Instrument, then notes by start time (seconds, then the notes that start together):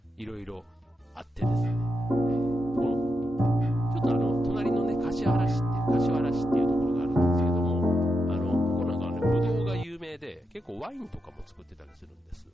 grand piano
1.42 A#1
2.10 A#3 C#4 F4
2.76 A#3 C#4 F4
3.39 A#1
4.02 A#3 C#4 F4
4.64 A#3 C#4 F4
5.26 A#1
5.87 A#3 C#4 F4
6.51 A#3 C#4 F4
7.16 F2
7.82 A3 C4 D#4
8.52 A3 C4 D#4
9.22 A#1 A#4